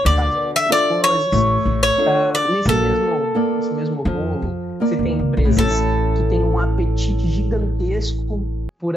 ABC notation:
X:1
M:4/4
L:1/16
Q:1/4=83
K:none
V:1 name="Bouzouki"
d3 e d2 ^c4- c c3 d2 | A12- A2 z2 | A16 |]
V:2 name="Nylon-string guitar"
D,4 [DFA]4 A,4 [DFA]4 | _B,4 [B,Fd]4 F,4 [B,Fd]4 | [A,,E,A,^CE]16 |]
V:3 name="Upright bass" clef=bass
D,,2 z6 A,,,2 A,,,2 z4 | _B,,,2 z6 F,,2 F,,2 z D,, ^C,, B,,, | A,,,16 |]